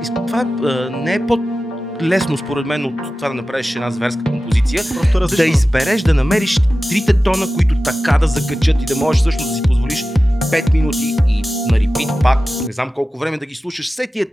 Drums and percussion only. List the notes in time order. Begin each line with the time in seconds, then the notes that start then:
4.52 kick
4.65 high tom
4.77 open hi-hat
4.91 high tom
5.03 kick
5.29 open hi-hat
5.54 kick
5.80 open hi-hat
6.05 kick
6.31 open hi-hat
6.57 kick
6.70 high tom
6.83 open hi-hat
7.08 kick
7.34 open hi-hat
7.59 kick
7.85 open hi-hat
8.10 kick
8.36 open hi-hat
8.49 high tom
8.62 kick
8.75 high tom
8.87 open hi-hat
9.01 high tom
9.13 kick
9.39 open hi-hat
9.64 kick
9.90 open hi-hat
10.16 kick
10.41 open hi-hat
10.67 kick
10.80 high tom
10.93 open hi-hat
11.18 kick
11.44 open hi-hat
11.70 kick
11.95 open hi-hat
12.21 kick
12.47 open hi-hat
12.60 high tom